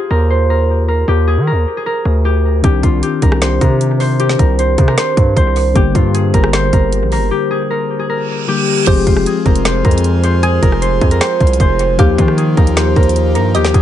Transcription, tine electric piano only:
2.62 D#3 C4 D4 G4
5.74 D3 G3 A#3 G4
8.47 D3 G3 A#3 G4
8.85 F3 G#3 C4 G#4
11.97 F3 A#3 D#4 G4

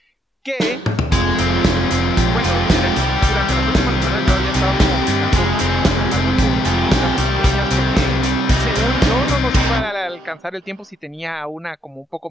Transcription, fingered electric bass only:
1.13 F1
1.39 F1
1.65 F1
1.91 F1
2.18 A#1
2.44 F1
2.70 F1
2.97 C2
3.23 C2
3.49 C2
3.75 C2
4.28 C2
4.55 C2
4.80 C2
5.08 G2
5.33 F1
5.61 F1
5.86 F1
6.14 F1
6.39 A#1
6.66 F1
6.92 B1
7.18 C2
7.44 C2
7.71 C2
7.97 C2
8.50 C2
8.77 C2
9.02 C2
9.29 C2
9.55 C2

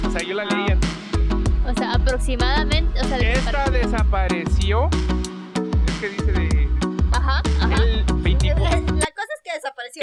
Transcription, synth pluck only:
0.03 G#3 B3 E4 F#4
0.50 G#3 B3 E4 F#4
1.13 E4 G#4
1.30 G#3 B3 E4 F#4
1.77 G#3 B3 E4 F#4
2.40 E4 F#4
2.56 G#3 B3 E4 G#4
3.03 G#3 B3 E4 G#4
3.66 E4 F#4
3.83 G#3 B3 E4 G#4
4.29 F#3 B3 D#4 F#4
4.92 D#4 F#4
5.09 F#3 B3 D#4 F#4
5.55 F#3 B3 D#4 A4
6.18 D#4 A4
6.35 F#3 B3 D#4 F#4
6.81 F#3 B3 D#4 F#4
7.45 D#4 A4
7.61 F#3 B3 D#4 F#4
8.08 F#3 B3 D#4 F#4
8.71 D#4 F#4
8.88 F#3 B3 D#4 F#4

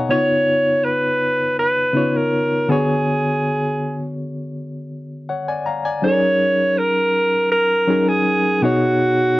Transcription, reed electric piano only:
Already playing: B2 B3 D#4 G#4 C#5 D#5 F5 F#5 G#5 A#5
0.09 C#3 B3 D#4 F4 C#5
1.93 C#3 B3 D#4 F4 C#5
2.69 D3 B3 F#4 G#4 C#5
5.29 C#5 F#5
5.48 D5 G#5
5.66 F5 A#5
5.85 D5 G#5
6.02 F#3 C#4 D#4 G#4 A4
6.12 A#4
7.87 F#3 C#4 D#4 G#4 A#4
8.62 B2 B3 D#4 G#4 C#5

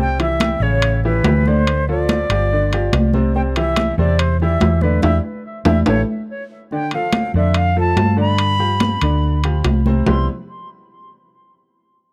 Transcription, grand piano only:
0.00 C3 C4 C5
0.19 E3 E4 G4
0.62 C#3 C#4 C#5
1.05 E3 E4 G4
1.26 E3 E4 G4
1.47 D3 D4 D5
1.89 F3 F4 A4
2.31 F3 F4 G4
2.52 D3 D4 D5
2.73 F3 F4 G4
3.14 C3 C4 C5
3.35 C3 C4 C5
3.57 E3 E4 G4
3.98 C3 C4 C5
4.42 E3 E4 G4
4.62 E3 E4 G4
4.83 D3 D4 D5
5.04 D4 E4 G4
5.66 D4 E4 G4
5.88 E4 G4 A4
6.72 D3 D4 D5
6.94 F3 F4 A4
7.36 D3 D4 D5
7.76 F3 F4 A4
8.17 D3 D4 D5
8.59 F3 F4 G4
9.03 D3 D4 D5
9.45 F3 F4 G4
9.86 C3 C4 C5
10.06 C3 G3 B3 C4 E4 G4

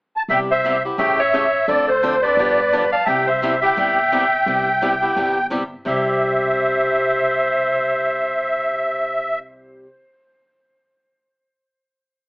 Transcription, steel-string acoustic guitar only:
0.29 C3 G3 B3 E4 G4
0.65 C3 G3 B3 E4 G4
0.85 B3 E4 G4
0.98 C#3 E3 A3 C#4 G4
1.33 C#3 E3 A3 C#4 G4
1.67 D3 F3 C4 D4 A4
2.03 D3 F3 C4 D4 A4
2.24 C4 D4 A4
2.39 D3 F3 B3 D4 G4
2.72 D3 F3 B3 D4 G4
3.07 C3 G3 B3 E4 G4
3.42 C3 G3 B3 E4 G4
3.62 B3 E4 G4
3.77 C3 G3 B3 E4 G4
4.12 C3 G3 B3 E4 G4
4.47 C3 G3 B3 E4 G4
4.82 C3 G3 B3 E4 G4
5.02 B3 E4 G4
5.16 C3 G3 B3 E4 G4
5.50 C3 G3 B3 E4 G4
5.85 C3 G3 E4 G4

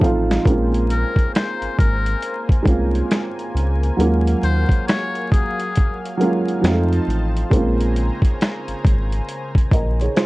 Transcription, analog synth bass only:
0.02 A1
0.46 A#1
1.62 G#1
1.79 G#1
2.66 C2
3.55 C#2
3.98 D#2
4.43 D#2
6.63 F2
7.08 A1
7.52 A#1
8.68 G#1
8.85 G#1
9.72 A#1

